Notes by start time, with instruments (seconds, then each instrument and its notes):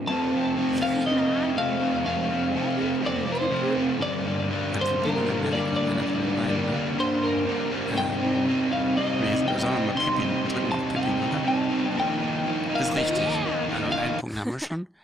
0.07 overdriven electric guitar F2 C3 F3 A3 C4, clean electric guitar A5
0.32 overdriven electric guitar F3 A3 C4
0.56 overdriven electric guitar C3 F3 A3 C4
0.80 overdriven electric guitar F3 A3 C4, clean electric guitar F5
1.05 overdriven electric guitar F2 C3 F3 A3 C4, clean electric guitar D#5
1.31 overdriven electric guitar F3 A3 C4
1.55 overdriven electric guitar C3 F3 A3 C4, clean electric guitar F5
1.79 overdriven electric guitar F3 A3 C4
2.03 overdriven electric guitar F2 C3 F3 A3 C4, clean electric guitar F5
2.29 overdriven electric guitar F3 A3 C4
2.53 overdriven electric guitar C3 F3 A3 C4
2.77 overdriven electric guitar F3 A3 C4
3.02 overdriven electric guitar F2 C3 F3 A3 C4
3.06 clean electric guitar D5
3.26 overdriven electric guitar F3 A3 C4
3.32 clean electric guitar C5
3.50 overdriven electric guitar C3 F3 A3 C4
3.75 overdriven electric guitar F3 A3 C4
3.99 overdriven electric guitar G2 D3 G3 A#3 D4, clean electric guitar D5
4.25 overdriven electric guitar G3 A#3 D4
4.49 overdriven electric guitar D3 G3 A#3 D4
4.75 overdriven electric guitar G3 A#3 D4
4.81 clean electric guitar C5
4.99 overdriven electric guitar G2 D3 G3 A#3 D4
5.05 clean electric guitar A#4
5.24 overdriven electric guitar G3 A#3 D4
5.41 clean electric guitar A4
5.48 overdriven electric guitar D3 G3 A#3 D4
5.53 clean electric guitar D5
5.73 overdriven electric guitar G3 A#3 D4, clean electric guitar D5
5.97 overdriven electric guitar G2 D3 G3 A#3 D4
6.23 overdriven electric guitar G3 A#3 D4
6.47 overdriven electric guitar D3 G3 A#3 D4
6.72 overdriven electric guitar G3 A#3 D4
6.97 overdriven electric guitar G2 D3 G3 A#3 D4, clean electric guitar C5
7.22 overdriven electric guitar G3 A#3 D4, clean electric guitar A#4
7.46 overdriven electric guitar D3 G3 A#3 D4
7.70 overdriven electric guitar G3 A#3 D4
7.94 overdriven electric guitar C3 G3 C4 D#4, clean electric guitar G5
8.20 overdriven electric guitar G3 C4 D#4
8.45 overdriven electric guitar C3 G3 C4 D#4
8.70 overdriven electric guitar G3 C4 D#4, clean electric guitar F5
8.96 overdriven electric guitar C3 G3 C4 D#4, clean electric guitar D#5
9.21 overdriven electric guitar G3 C4 D#4
9.46 overdriven electric guitar C3 G3 C4 D#4, clean electric guitar G5
9.70 overdriven electric guitar G3 C4 D#4
9.94 overdriven electric guitar C3 G3 C4 D#4, clean electric guitar C6
10.20 overdriven electric guitar G3 C4 D#4
10.44 overdriven electric guitar C3 G3 C4 D#4
10.70 overdriven electric guitar G3 C4 D#4, clean electric guitar A5
10.95 overdriven electric guitar C3 G3 C4 D#4, clean electric guitar G5
11.19 overdriven electric guitar G3 C4 D#4
11.44 overdriven electric guitar C3 G3 C4 D#4
11.48 clean electric guitar A5
11.69 overdriven electric guitar G3 C4 D#4
11.95 overdriven electric guitar D#3 F3 A#3 D#4
12.00 clean electric guitar G5
12.19 overdriven electric guitar F3 A#3 D#4
12.44 overdriven electric guitar D#3 F3 A#3 D#4
12.69 overdriven electric guitar F3 A#3 D#4
12.75 clean electric guitar F5
12.94 overdriven electric guitar D#3 F3 A#3 D#4, clean electric guitar D#5
13.19 overdriven electric guitar F3 A#3 D#4
13.44 overdriven electric guitar D#3 F3 A#3 D#4
13.68 overdriven electric guitar F3 A#3 D#4
13.92 overdriven electric guitar D#3 F3 A#3, clean electric guitar F5
13.96 overdriven electric guitar D#4
14.18 overdriven electric guitar D#4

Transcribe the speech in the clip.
Keine Ahnung. Mary? Nee, Pippin? Na, Pippin oder Mary, glaube einer von den beiden, ne? Ähm, wir, sagen wir mal Pippin. Wir drücken mal auf Pippin, oder? Hm. Ist richtig. Yeah, Also einen Punkt haben wir schon.